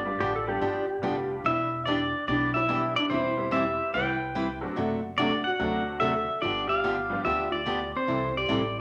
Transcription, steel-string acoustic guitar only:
0.20 0.32 D3 medium
0.20 0.33 F3 medium
0.20 0.32 B3 medium
0.20 0.33 D4 medium
0.20 0.33 G4 medium
0.61 0.84 D3 medium
0.61 0.84 F3 medium
0.61 0.84 B3 medium
0.61 0.84 D4 medium
0.61 0.84 G4 medium
1.03 1.15 D3 medium
1.03 1.15 F3 medium
1.03 1.15 B3 medium
1.03 1.15 D4 medium
1.03 1.15 G4 medium
1.45 1.67 E3 medium
1.45 1.68 B3 soft
1.45 1.67 D4 medium
1.45 1.68 G4 medium
1.87 1.98 E3 medium
1.87 1.99 B3 medium
1.87 1.99 D4 medium
1.87 1.99 G4 medium
2.28 2.50 E3 medium
2.28 2.50 B3 medium
2.28 2.50 D4 medium
2.28 2.50 G4 medium
2.68 2.81 E3 medium
2.68 2.81 B3 medium
2.68 2.81 D4 medium
2.68 2.81 G4 medium
3.10 3.33 E3 medium
3.10 3.32 G3 medium
3.10 3.33 C4 medium
3.10 3.33 E4 medium
3.10 3.33 B4 medium
3.51 3.63 E3 medium
3.51 3.63 G3 medium
3.51 3.64 C4 medium
3.51 3.64 E4 medium
3.51 3.64 B4 medium
3.93 4.16 E3 medium
3.93 4.16 G3 medium
3.93 4.16 C4 medium
3.93 4.16 E4 medium
3.93 4.16 B4 medium
4.35 4.47 E3 medium
4.35 4.47 G3 medium
4.35 4.47 C4 medium
4.35 4.47 E4 medium
4.35 4.47 B4 medium
4.76 4.98 C3 medium
4.76 4.99 F#3 soft
4.76 4.99 A3 medium
4.76 4.99 D4 medium
4.76 4.99 F#4 medium
5.18 5.30 C3 medium
5.18 5.30 F#3 medium
5.18 5.30 A3 medium
5.18 5.30 D4 medium
5.18 5.30 F#4 medium
5.60 5.82 C3 medium
5.60 5.82 F#3 medium
5.60 5.82 A3 medium
5.60 5.82 D4 medium
5.60 5.82 F#4 medium
6.01 6.13 C3 medium
6.01 6.13 F#3 medium
6.01 6.13 A3 medium
6.01 6.13 D4 medium
6.01 6.13 F#4 medium
6.43 6.65 D3 medium
6.43 6.65 F3 medium
6.43 6.65 B3 medium
6.43 6.65 D4 medium
6.43 6.65 G4 medium
6.84 6.96 D3 medium
6.84 6.96 F3 medium
6.84 6.96 B3 medium
6.84 6.96 D4 medium
6.84 6.96 G4 medium
7.25 7.47 D3 medium
7.25 7.48 F3 medium
7.25 7.48 B3 medium
7.25 7.48 D4 medium
7.25 7.48 G4 medium
7.66 7.78 D3 medium
7.66 7.78 F3 medium
7.66 7.78 B3 medium
7.66 7.79 D4 medium
7.66 7.79 G4 medium
8.07 8.30 C3 medium
8.07 8.30 E3 soft
8.07 8.30 G3 soft
8.07 8.30 C4 medium
8.07 8.30 E4 medium
8.07 8.30 A4 medium
8.48 8.61 C3 medium
8.48 8.61 E3 medium
8.48 8.61 G3 medium
8.48 8.61 C4 medium
8.48 8.61 E4 medium
8.48 8.61 A4 medium

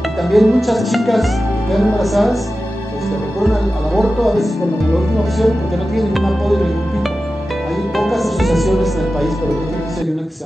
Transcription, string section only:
0.00 0.74 C4 medium
0.00 4.32 G4 medium
0.00 4.32 E5 medium
0.00 8.35 A5 medium
0.77 4.32 C#5 medium
4.35 8.35 F3 medium
4.35 8.34 C4 medium
4.35 6.13 D5 medium
6.15 10.02 E5 medium
8.39 10.02 F3 medium
8.39 10.02 B4 medium
8.39 10.02 A5 medium

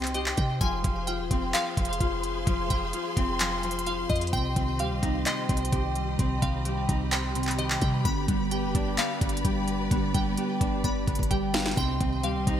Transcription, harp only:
0.00 1.30 C4 medium
0.00 2.15 D#4 loud
0.00 0.14 G4 medium
0.15 2.50 G4 loud
0.61 0.83 F3 medium
0.84 1.53 F3 medium
1.08 2.00 F4 medium
1.31 3.17 C4 medium
1.54 1.76 F3 medium
1.77 2.46 F3 medium
2.01 2.93 F4 medium
2.47 2.69 F3 medium
2.70 3.39 F3 medium
2.93 3.86 F4 medium
3.17 4.33 C4 loud
3.40 3.63 F3 medium
3.64 4.38 F3 medium
3.86 6.39 F4 medium
4.33 4.56 C4 medium
4.56 5.26 C4 medium
4.79 5.72 G4 medium
5.03 6.88 D#4 medium
5.26 5.49 C4 medium
5.49 6.19 C4 medium
5.72 6.65 G4 medium
6.19 6.42 C4 medium
6.42 7.12 C4 medium
6.65 7.58 G4 medium
6.89 8.81 D#4 medium
7.12 7.35 C4 medium
7.35 8.11 C4 medium
7.59 8.51 G4 loud
8.05 8.28 B3 medium
8.28 8.97 B3 medium
8.51 9.44 G4 medium
8.75 10.61 D4 loud
8.98 9.21 B3 medium
9.22 9.91 B3 medium
9.45 10.38 G4 medium
9.91 10.14 B3 medium
10.15 10.84 B3 medium
10.38 11.30 G4 medium
10.61 12.53 D4 loud
10.85 11.07 B3 medium
11.07 11.83 B3 medium
11.31 12.23 G4 medium
11.77 12.00 C4 medium
12.00 12.60 C4 medium
12.24 12.60 G4 medium
12.47 12.60 D#4 loud

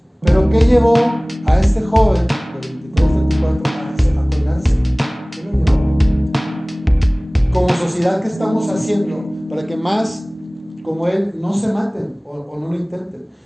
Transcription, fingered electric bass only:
0.28 0.84 C#2 loud
1.48 1.60 C#2 medium
1.96 2.24 B1 medium
2.98 3.53 C#2 loud
3.99 4.55 C#2 medium
4.66 4.94 B1 medium
5.53 5.65 C2 medium
5.67 6.23 C#2 loud
6.87 6.99 C#2 medium
7.35 7.63 B1 medium

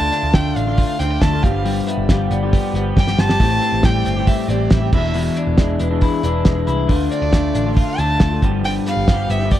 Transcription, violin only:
0.00 0.36 A5 loud
0.34 0.58 G5 loud
0.56 1.01 F5 loud
0.99 1.23 G5 loud
1.22 1.44 A5 loud
1.43 1.87 F5 medium
2.98 3.21 G5 loud
3.20 3.87 A5 loud
3.85 4.29 G5 loud
4.27 4.51 E5 medium
4.49 4.72 D5 medium
4.70 4.92 E5 medium
4.93 5.33 E5 medium
7.11 7.73 D5 loud
7.77 8.00 F5 loud
7.99 8.42 A5 loud
8.65 8.75 G5 loud
8.88 9.32 F5 loud
9.30 9.53 E5 loud
9.52 9.60 D5 medium

